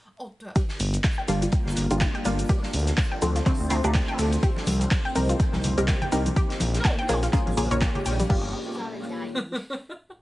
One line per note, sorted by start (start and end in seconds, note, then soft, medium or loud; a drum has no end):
0.56 2.47 G3 medium
0.56 2.47 A#3 medium
0.56 4.39 D4 medium
0.56 4.39 F4 medium
0.56 0.61 G4 loud
0.56 2.47 A#4 medium
0.56 kick loud
0.56 closed hi-hat medium
0.56 shaker soft
0.69 snare soft
0.80 0.98 G1 loud
0.80 closed hi-hat medium
0.80 open hi-hat loud
0.80 shaker medium
0.93 closed hi-hat soft
0.93 closed hi-hat medium
0.93 shaker soft
1.04 kick loud
1.04 snare loud
1.04 clap loud
1.04 closed hi-hat medium
1.04 shaker soft
1.18 1.28 G5 loud
1.28 1.46 G1 loud
1.28 1.87 G3 medium
1.28 1.87 A#3 medium
1.28 1.87 D4 medium
1.28 1.87 F4 medium
1.28 1.41 A#4 medium
1.28 closed hi-hat medium
1.28 open hi-hat medium
1.28 shaker medium
1.42 1.46 F4 medium
1.42 closed hi-hat medium
1.42 closed hi-hat soft
1.42 shaker soft
1.52 kick loud
1.52 closed hi-hat medium
1.52 shaker soft
1.66 1.74 G1 medium
1.66 snare soft
1.77 1.86 G1 medium
1.77 closed hi-hat medium
1.77 open hi-hat loud
1.77 shaker medium
1.90 2.06 G1 loud
1.90 2.23 G3 medium
1.90 2.23 A#3 medium
1.90 2.23 D4 medium
1.90 2.23 F4 medium
1.90 1.97 G4 medium
1.90 closed hi-hat soft
1.90 closed hi-hat medium
1.90 shaker soft
2.00 2.10 G5 medium
2.00 kick loud
2.00 snare loud
2.00 clap loud
2.00 closed hi-hat medium
2.00 shaker soft
2.15 2.25 G5 loud
2.15 closed hi-hat soft
2.25 2.43 G1 medium
2.25 2.42 G3 medium
2.25 2.42 A#3 medium
2.25 2.42 D4 medium
2.25 2.43 F4 medium
2.25 2.38 A#4 medium
2.25 closed hi-hat medium
2.25 open hi-hat medium
2.25 shaker medium
2.39 closed hi-hat medium
2.39 shaker soft
2.49 4.41 A3 medium
2.49 6.33 C4 medium
2.49 2.55 G4 loud
2.49 4.41 C5 medium
2.49 kick loud
2.49 closed hi-hat medium
2.49 shaker soft
2.63 snare medium
2.73 2.91 D2 loud
2.73 closed hi-hat medium
2.73 open hi-hat loud
2.73 shaker medium
2.87 snare soft
2.87 closed hi-hat medium
2.87 shaker soft
2.97 kick loud
2.97 snare loud
2.97 clap loud
2.97 closed hi-hat medium
2.97 shaker soft
3.11 3.21 G5 medium
3.22 3.40 D2 loud
3.22 3.39 D3 medium
3.22 3.39 F3 medium
3.22 3.39 A3 medium
3.22 3.39 C4 medium
3.22 3.35 A4 medium
3.22 closed hi-hat medium
3.22 open hi-hat medium
3.22 shaker medium
3.35 3.40 F4 medium
3.35 snare soft
3.35 closed hi-hat medium
3.35 shaker soft
3.46 3.68 D3 loud
3.46 3.68 F3 medium
3.46 3.68 A3 loud
3.46 3.68 C4 loud
3.46 kick loud
3.46 clap soft
3.46 closed hi-hat medium
3.46 shaker soft
3.60 3.67 D2 loud
3.70 3.80 D2 medium
3.70 3.81 D3 medium
3.70 3.81 F3 medium
3.70 3.81 A3 medium
3.70 3.81 C4 loud
3.70 closed hi-hat medium
3.70 open hi-hat loud
3.70 shaker medium
3.84 4.00 D2 loud
3.84 3.99 D3 medium
3.84 3.99 F3 medium
3.84 3.99 A3 medium
3.84 3.99 D4 loud
3.84 3.91 G4 medium
3.84 closed hi-hat medium
3.84 shaker soft
3.94 4.03 G5 medium
3.94 kick loud
3.94 snare loud
3.94 clap loud
3.94 closed hi-hat medium
3.94 shaker soft
4.08 4.18 G5 loud
4.08 closed hi-hat soft
4.19 4.37 D2 medium
4.19 4.32 A4 medium
4.19 open hi-hat medium
4.19 open hi-hat loud
4.19 shaker medium
4.33 closed hi-hat medium
4.33 shaker soft
4.43 8.26 A#3 medium
4.43 6.34 D#4 medium
4.43 4.48 G4 loud
4.43 6.34 G4 medium
4.43 6.34 C5 medium
4.43 kick loud
4.43 closed hi-hat medium
4.43 shaker soft
4.56 snare soft
4.56 muted conga medium
4.67 4.85 C2 loud
4.67 closed hi-hat medium
4.67 open hi-hat loud
4.67 high conga medium
4.67 shaker medium
4.81 closed hi-hat medium
4.81 closed hi-hat soft
4.81 shaker soft
4.91 kick loud
4.91 snare loud
4.91 clap loud
4.91 closed hi-hat medium
4.91 shaker soft
5.05 5.15 G5 loud
5.15 5.33 C2 loud
5.15 5.74 C4 medium
5.15 5.74 D#4 medium
5.15 5.74 G4 medium
5.15 5.29 A#4 medium
5.15 5.74 A#4 medium
5.15 closed hi-hat medium
5.15 open hi-hat medium
5.15 high conga medium
5.15 shaker medium
5.29 5.33 F4 medium
5.29 closed hi-hat soft
5.29 closed hi-hat medium
5.29 shaker soft
5.40 kick loud
5.40 closed hi-hat medium
5.40 shaker soft
5.53 5.61 C2 loud
5.53 snare soft
5.53 high conga medium
5.64 5.73 C2 medium
5.64 closed hi-hat medium
5.64 open hi-hat loud
5.64 low conga medium
5.64 shaker medium
5.77 5.93 C2 loud
5.77 6.10 C4 medium
5.77 6.10 D#4 medium
5.77 5.84 G4 medium
5.77 6.10 G4 medium
5.77 6.10 A#4 medium
5.77 closed hi-hat medium
5.77 closed hi-hat soft
5.77 low conga medium
5.77 shaker soft
5.88 5.97 G5 medium
5.88 kick loud
5.88 snare loud
5.88 clap loud
5.88 closed hi-hat medium
5.88 high conga medium
5.88 shaker soft
6.02 6.12 G5 loud
6.02 closed hi-hat soft
6.02 muted conga medium
6.02 low conga loud
6.12 6.30 C2 medium
6.12 6.29 C4 medium
6.12 6.29 D#4 medium
6.12 6.30 G4 medium
6.12 6.25 A#4 medium
6.12 6.30 A#4 loud
6.12 closed hi-hat medium
6.12 open hi-hat medium
6.12 shaker medium
6.26 closed hi-hat medium
6.26 high conga medium
6.26 shaker soft
6.36 8.28 C#4 medium
6.36 8.28 F4 medium
6.36 6.42 G4 loud
6.36 8.28 G#4 medium
6.36 8.28 C#5 medium
6.36 kick loud
6.36 closed hi-hat medium
6.36 shaker soft
6.50 snare medium
6.50 closed hi-hat soft
6.60 6.78 A#1 loud
6.60 closed hi-hat medium
6.60 open hi-hat loud
6.60 high conga loud
6.60 shaker medium
6.74 snare soft
6.74 closed hi-hat medium
6.74 shaker soft
6.84 kick loud
6.84 snare loud
6.84 clap loud
6.84 closed hi-hat medium
6.84 shaker soft
6.99 7.08 G5 loud
6.99 closed hi-hat soft
7.09 7.27 A#1 loud
7.09 7.26 A#3 medium
7.09 7.26 C#4 medium
7.09 7.26 F4 medium
7.09 7.26 G#4 loud
7.09 7.22 A#4 medium
7.09 closed hi-hat medium
7.09 open hi-hat loud
7.09 high conga medium
7.09 shaker medium
7.23 7.27 F4 medium
7.23 snare soft
7.23 closed hi-hat medium
7.23 shaker soft
7.33 7.55 A#3 loud
7.33 7.55 C#4 medium
7.33 7.55 F4 medium
7.33 7.55 G#4 loud
7.33 kick loud
7.33 clap soft
7.33 closed hi-hat medium
7.33 shaker soft
7.47 7.54 G#1 medium
7.47 closed hi-hat soft
7.47 high conga loud
7.57 7.67 A#1 loud
7.57 7.68 A#3 medium
7.57 7.68 C#4 medium
7.57 7.68 F4 medium
7.57 7.68 G#4 loud
7.57 closed hi-hat medium
7.57 open hi-hat loud
7.57 low conga medium
7.57 shaker medium
7.71 7.87 A#1 loud
7.71 7.86 A#3 medium
7.71 7.86 C#4 medium
7.71 7.86 F4 medium
7.71 7.86 A#4 loud
7.71 7.78 C#5 loud
7.71 closed hi-hat soft
7.71 low conga medium
7.71 shaker soft
7.81 7.87 G5 medium
7.81 kick loud
7.81 snare loud
7.81 clap loud
7.81 closed hi-hat loud
7.81 closed hi-hat medium
7.81 high conga medium
7.81 shaker soft
7.95 8.02 G4 medium
7.95 closed hi-hat soft
7.95 muted conga soft
7.95 low conga medium
8.06 8.24 A#1 loud
8.06 8.19 G5 medium
8.06 open hi-hat medium
8.06 open hi-hat loud
8.06 shaker medium
8.20 8.24 G3 medium
8.20 closed hi-hat soft
8.20 high conga medium
8.20 shaker soft
8.29 8.52 G1 medium
8.29 8.48 G3 medium
8.29 8.48 A#3 medium
8.29 8.49 D4 medium
8.29 8.49 F4 medium
8.29 8.52 G4 medium
8.29 kick loud
8.29 crash medium